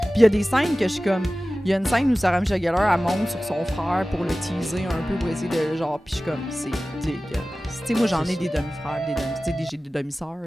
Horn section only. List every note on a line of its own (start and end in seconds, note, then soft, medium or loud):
4.90 5.51 A#3 medium
4.90 5.51 D4 medium
4.90 5.52 E4 medium
4.90 5.51 A#4 medium
6.11 6.73 A3 medium
6.11 6.73 D4 medium
6.11 6.73 E4 medium
6.11 6.73 A4 medium
7.34 7.95 A#3 medium
7.34 7.95 D4 medium
7.34 7.95 E4 medium
7.34 7.95 A#4 medium
8.56 9.17 A#3 medium
8.56 9.17 D4 medium
8.56 9.17 E4 medium
8.56 9.17 A#4 medium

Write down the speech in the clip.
Puis il y a des scènes que je suis comme. Il y a une scène où Sarah Michelle Gellar, elle monte sur son frère pour le teaser un peu, pour essayer de. Genre, puis je suis comme, c'est dégueulasse. Tu sais, moi, j'en ai ça. des demi-frères, des demi. Tu sais, des- j'ai des demi-sœurs, là.